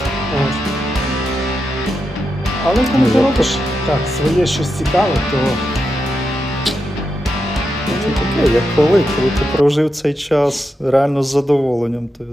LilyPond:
<<
  \new Staff \with { instrumentName = "Tonewheel organ" } { \time 4/4 \key g \minor \tempo 4 = 100 << { <g g'>8 d''4 <c' d''>4. <g' g''>4~ | <g' g''>8 d'4 c'4. g''4~ | g''8 d'4 c'4. g''4~ | g''8 d'4 <g g'>8 <bes c''>4 <g g'>4 | } \\ { d'8 a'4 g'4. r4 | r8 a'4 g'2~ g'8~ | g'8 a'4 g'2~ g'8~ | g'8 a'4 r8 f'4 d'4 | } >> }
  \new Staff \with { instrumentName = "Distorted electric guitar" } { \clef bass \time 4/4 \key g \minor <g, d g>8 <d a d'>4 <c g c'>4. <g, d>8 <g, d>8 | <g, d g>8 <d a d'>4 <c g c'>4. <g, d>8 <g, d>8 | <g, d g>8 <d a d'>4 <c g c'>4. <g, d>8 <g, d>8 | <g, d g>8 <d a d'>4 <c g c'>8 <bes, f bes>4 <g, d g>8 <cis aes cis'>8 | }
  \new Staff \with { instrumentName = "Overdriven electric guitar" } { \clef bass \time 4/4 \key g \minor <g, d g>8 <d a d'>4 <c g c'>4. <g, d>8 <g, d>8 | <g, d g>8 <d a d'>4 <c g c'>4. <g, d>8 <g, d>8 | <g, d g>8 <d a d'>4 <c g c'>4. <g, d>8 <g, d>8 | <g, d g>8 <d a d'>4 <c g c'>8 <bes, f bes>4 <g, d g>8 <cis aes cis'>8 | }
  \new Staff \with { instrumentName = "Overdriven electric guitar" } { \clef bass \time 4/4 \key g \minor <g, d g>8 <d a d'>4 <c g c'>4. <g, d>8 <g, d>8 | <g, d g>8 <d a d'>4 <c g c'>4. <g, d>8 <g, d>8 | <g, d g>8 <d a d'>4 <c g c'>4. <g, d>8 <g, d>8 | <g, d g>8 <d a d'>4 <c g c'>8 <bes, f bes>4 <g, d g>8 <cis aes cis'>8 | }
  \new Staff \with { instrumentName = "Picked electric bass" } { \clef bass \time 4/4 \key g \minor g,,8 d,4 c,4. g,,8 g,,8 | g,,8 d,4 c,4. g,,8 g,,8 | g,,8 d,4 c,4. g,,8 g,,8 | g,,8 d,4 c,8 bes,,4 g,,8 cis,8 | }
  \new DrumStaff \with { instrumentName = "Drums" } \drummode { \time 4/4 <cymc bd>4 <cymc sn>8 <cymc bd>8 cymc4 <cymc sn>4 | <cymc bd>8 bd8 <cymc sn>8 bd8 cymc4 <cymc sn>4 | <cymc bd>8 bd8 <cymc sn>8 bd8 cymc4 <cymc sn>4 | <cymc bd>8 bd8 <cymc sn>8 bd8 <cymc bd>4 <cymc sn>8 bd8 | }
>>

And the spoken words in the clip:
Ось. Але коли ну, ти як... робиш так, своє щось цікаве, то. Ти Це таке, як коли, коли ти прожив цей час реально з задоволенням, то я